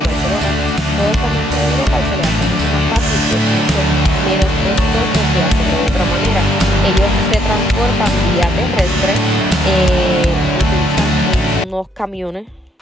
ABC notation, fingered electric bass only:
X:1
M:4/4
L:1/8
Q:1/4=82
K:D
V:1 name="Fingered electric bass" clef=bass
D,, D,, D,, D,, D,, D,, A,,, D,, | D,, A,, D,,2 D,, D,, D,, D,, | G,,, G,,, G,,, G,,, G,,, G,,, G,,, E,, | D,, A,, D,,2 D,, D,, D,, A,,, |]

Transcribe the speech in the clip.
Barcelona, todos están dentro de Europa y se les hace mucho más fácil y es mucho menos costoso que hacerlo de otra manera. Ellos se transportan vía terrestre, eh, utilizan unos camiones